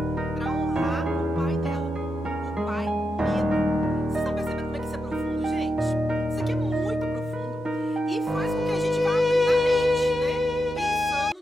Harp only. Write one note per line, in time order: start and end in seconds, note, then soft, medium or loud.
0.00 0.81 D#1 medium
0.00 0.82 D#2 medium
0.00 0.82 A#2 medium
0.00 0.16 D#4 medium
0.00 0.16 A#4 medium
0.00 0.38 B4 soft
0.00 0.82 D#5 medium
0.17 0.82 D#4 medium
0.17 0.82 A#4 medium
0.46 0.81 G5 medium
0.75 3.24 E2 medium
0.75 1.64 C#5 medium
1.05 1.64 C#4 soft
1.05 1.94 G#4 medium
1.36 3.24 E3 soft
1.65 2.24 C#4 soft
1.65 3.24 C#5 soft
1.95 2.55 G#4 medium
2.25 3.24 C#4 medium
2.25 2.78 A#4 soft
2.57 3.25 G#3 soft
2.57 3.24 G#4 medium
2.87 3.24 G#5 soft
3.18 7.08 D#1 medium
3.18 7.09 D#2 medium
3.18 4.14 D#5 medium
3.51 5.10 D#4 medium
3.51 4.45 A#4 medium
3.83 5.77 A#2 soft
4.15 5.76 D#5 medium
4.46 5.11 A#4 medium
4.79 5.34 B4 soft
5.11 6.08 D#4 medium
5.11 6.08 A#4 medium
5.44 7.95 G5 soft
5.78 6.39 A#2 soft
5.78 6.71 D#5 soft
6.09 7.64 D#4 soft
6.09 7.00 A#4 medium
6.40 8.31 A#2 soft
6.72 10.62 D#5 medium
7.01 7.64 A#4 soft
7.33 7.87 B4 soft
7.65 11.32 D#4 soft
7.65 8.31 A#4 medium
7.96 8.31 G5 soft
8.27 11.32 G#1 soft
9.48 11.32 D#2 soft